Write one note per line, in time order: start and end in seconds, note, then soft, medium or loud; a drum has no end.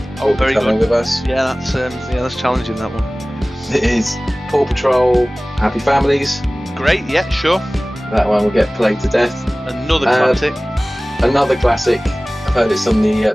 0.00 0.17 G1 medium
0.00 0.16 G3 medium
0.00 0.17 G3 medium
0.00 0.17 B3 medium
0.00 0.18 B3 medium
0.00 0.17 D4 medium
0.00 0.17 B4 medium
0.16 0.38 F1 medium
0.16 1.67 F3 medium
0.16 0.38 F3 medium
0.16 1.68 A3 medium
0.16 1.68 C4 medium
0.16 1.68 F4 medium
0.16 1.69 A4 medium
0.16 0.85 G5 loud
0.16 closed hi-hat medium
0.39 0.60 F1 medium
0.39 0.81 F3 medium
0.39 kick loud
0.60 0.82 F1 medium
0.60 1.03 C4 medium
0.60 closed hi-hat medium
0.81 1.04 F1 medium
0.81 1.46 F3 medium
0.81 1.06 F5 medium
0.81 kick medium
0.81 snare loud
1.03 1.25 F1 medium
1.03 1.67 C4 medium
1.03 1.26 A5 medium
1.03 closed hi-hat medium
1.25 1.46 F2 medium
1.25 1.90 D4 medium
1.25 1.46 G5 medium
1.25 kick loud
1.47 1.68 F1 medium
1.47 2.11 F3 medium
1.47 1.88 F5 loud
1.47 closed hi-hat medium
1.68 1.89 F3 medium
1.68 1.89 A3 medium
1.68 2.33 C4 medium
1.68 1.90 C4 medium
1.68 1.90 F4 medium
1.68 1.90 A4 medium
1.68 kick loud
1.68 snare medium
1.90 3.40 F3 medium
1.90 3.41 A3 medium
1.90 3.41 C4 medium
1.90 2.98 D4 medium
1.90 3.41 F4 medium
1.90 3.42 A4 medium
1.90 2.16 F5 loud
1.90 closed hi-hat medium
2.12 2.34 F1 medium
2.12 2.55 F3 medium
2.12 2.35 D5 medium
2.12 kick loud
2.33 2.55 F1 medium
2.33 2.76 C4 medium
2.33 2.55 C5 medium
2.33 closed hi-hat medium
2.55 2.76 F1 medium
2.55 3.19 F3 medium
2.55 3.39 D5 medium
2.55 kick loud
2.55 snare loud
2.77 2.98 F1 medium
2.77 3.41 C4 medium
2.77 closed hi-hat medium
2.99 3.20 C2 medium
2.99 3.63 D4 medium
2.99 kick loud
3.20 3.41 D2 medium
3.20 3.85 F3 medium
3.20 closed hi-hat medium
3.41 3.63 F1 medium
3.41 3.62 F3 medium
3.41 3.63 A3 medium
3.41 3.85 C4 medium
3.41 3.63 C4 medium
3.41 3.63 F4 medium
3.41 3.63 A4 medium
3.41 kick loud
3.41 snare medium
3.63 3.84 F1 medium
3.63 4.70 D4 medium
3.63 closed hi-hat medium
3.85 4.06 G1 medium
3.85 5.38 G3 medium
3.85 4.06 B3 medium
3.85 5.36 B3 medium
3.85 5.37 D4 medium
3.85 5.35 B4 medium
3.85 kick loud
4.06 4.28 G1 medium
4.06 4.28 B3 medium
4.06 4.30 B5 medium
4.06 closed hi-hat medium
4.28 4.49 B3 medium
4.28 4.72 A5 loud
4.28 kick loud
4.28 snare loud
4.49 4.71 G1 medium
4.49 4.92 B3 medium
4.49 closed hi-hat medium
4.70 4.92 G2 medium
4.70 5.35 D4 medium
4.70 5.14 G5 medium
4.70 kick loud
4.92 5.14 G1 medium
4.92 5.13 B3 medium
4.92 closed hi-hat medium
5.14 5.57 G1 medium
5.14 5.56 B3 medium
5.14 5.38 G5 medium
5.14 kick loud
5.14 snare loud
5.36 5.57 G3 medium
5.36 5.57 B3 medium
5.36 6.44 D4 medium
5.36 5.58 D4 medium
5.36 5.57 B4 medium
5.36 5.80 D5 medium
5.36 closed hi-hat medium
5.57 5.77 G1 medium
5.57 7.10 G3 medium
5.57 5.78 B3 medium
5.57 7.09 B3 medium
5.57 7.10 D4 medium
5.57 7.09 B4 medium
5.57 kick loud
5.78 6.00 G1 medium
5.78 6.00 B3 medium
5.78 closed hi-hat medium
6.01 6.21 G1 medium
6.01 6.21 B3 medium
6.01 kick loud
6.01 snare loud
6.22 6.43 G1 medium
6.22 6.65 B3 medium
6.22 closed hi-hat medium
6.44 6.65 D2 medium
6.44 7.12 D4 medium
6.44 kick loud
6.65 6.87 F2 medium
6.65 6.87 B3 medium
6.65 closed hi-hat medium
6.88 7.08 D2 medium
6.88 7.09 B3 medium
6.88 kick loud
6.88 snare loud
7.09 7.30 C2 medium
7.09 8.59 C3 medium
7.09 7.30 E3 medium
7.09 8.59 E3 medium
7.09 8.61 G3 medium
7.09 8.60 C4 medium
7.09 8.60 E4 medium
7.09 8.60 C5 medium
7.09 7.70 E5 loud
7.09 closed hi-hat medium
7.20 snare soft
7.31 7.52 C2 medium
7.31 7.73 E3 medium
7.31 kick loud
7.53 7.74 C2 medium
7.53 7.95 C4 medium
7.53 closed hi-hat medium
7.73 7.94 C2 medium
7.73 8.38 E3 medium
7.73 7.95 D5 medium
7.73 kick loud
7.73 snare loud
7.93 8.16 C2 medium
7.93 8.60 C4 medium
7.93 8.16 F5 loud
7.93 closed hi-hat medium
8.17 8.37 C3 medium
8.17 8.81 D4 medium
8.17 8.99 E5 loud
8.17 kick loud
8.37 8.59 C2 medium
8.37 9.03 E3 medium
8.37 closed hi-hat medium
8.60 9.03 C2 medium
8.60 8.81 C3 medium
8.60 8.81 E3 medium
8.60 8.82 G3 medium
8.60 9.24 C4 medium
8.60 8.81 C4 medium
8.60 8.82 E4 medium
8.60 8.82 C5 medium
8.60 kick medium
8.60 snare loud
8.82 10.32 C3 medium
8.82 10.32 E3 medium
8.82 10.32 G3 medium
8.82 10.32 C4 medium
8.82 9.89 D4 medium
8.82 10.33 E4 loud
8.82 10.33 C5 medium
8.82 closed hi-hat medium
9.02 9.25 C2 medium
9.02 9.46 E3 medium
9.02 10.28 E5 loud
9.02 kick loud
9.25 9.47 C2 medium
9.25 9.68 C4 medium
9.25 closed hi-hat medium
9.47 9.68 C2 medium
9.47 10.12 E3 medium
9.47 kick loud
9.47 snare loud
9.69 9.90 C2 medium
9.69 10.33 C4 medium
9.69 closed hi-hat medium
9.90 10.11 G2 medium
9.90 10.54 D4 medium
9.90 kick loud
10.12 10.33 A2 medium
10.12 10.77 E3 medium
10.12 closed hi-hat medium
10.33 10.55 C2 medium
10.33 10.53 C3 medium
10.33 10.54 E3 medium
10.33 10.54 G3 medium
10.33 10.76 C4 medium
10.33 10.54 C4 medium
10.33 10.54 E4 medium
10.33 10.54 C5 medium
10.33 10.58 D5 medium
10.33 kick loud
10.33 snare loud
10.55 10.76 A1 medium
10.55 10.76 D4 medium
10.55 10.79 E5 loud
10.55 closed hi-hat medium
10.76 10.93 G1 loud
10.76 10.97 B3 loud
10.76 10.98 D4 medium
10.76 13.27 G4 medium
10.76 10.98 G4 loud
10.76 13.27 D5 medium
10.76 11.00 G5 loud
10.76 13.27 B5 medium
10.76 13.27 D6 medium
10.76 kick loud
10.76 crash loud
10.98 11.14 D2 medium
10.98 11.18 B3 medium
10.98 11.19 D4 medium
10.98 11.20 G4 medium
10.98 11.41 A5 loud
10.98 open hi-hat medium
11.19 11.36 G1 medium
11.19 11.39 B3 medium
11.19 11.41 D4 medium
11.19 11.40 G4 medium
11.19 kick loud
11.19 snare loud
11.40 11.58 D2 medium
11.40 11.60 B3 medium
11.40 11.62 D4 medium
11.40 11.62 G4 loud
11.40 11.85 G5 loud
11.40 open hi-hat medium
11.61 11.79 G1 medium
11.61 11.81 B3 medium
11.61 11.83 D4 loud
11.61 11.83 G4 loud
11.61 kick loud
11.83 12.01 G1 medium
11.83 12.03 B3 medium
11.83 12.05 D4 medium
11.83 12.05 G4 loud
11.83 12.06 F5 loud
11.83 open hi-hat medium
12.04 12.22 G1 loud
12.04 12.25 B3 medium
12.04 12.26 D4 loud
12.04 12.26 G4 loud
12.04 12.25 E5 loud
12.04 kick loud
12.04 snare loud
12.26 12.44 G1 medium
12.26 12.46 B3 medium
12.26 12.47 D4 medium
12.26 12.47 G4 loud
12.26 12.87 D5 loud
12.26 open hi-hat loud
12.47 12.65 G1 loud
12.47 12.67 B3 medium
12.47 12.68 D4 medium
12.47 12.68 G4 medium
12.47 kick loud
12.68 12.87 G2 medium
12.68 12.89 B3 medium
12.68 12.90 D4 medium
12.68 12.90 G4 medium
12.68 open hi-hat medium
12.90 13.08 G1 medium
12.90 13.11 B3 medium
12.90 13.12 D4 medium
12.90 13.12 G4 loud
12.90 13.27 D5 loud
12.90 kick loud
12.90 snare loud
13.12 13.27 G1 medium
13.12 13.27 B3 medium
13.12 13.27 D4 medium
13.12 13.27 G4 medium
13.12 open hi-hat medium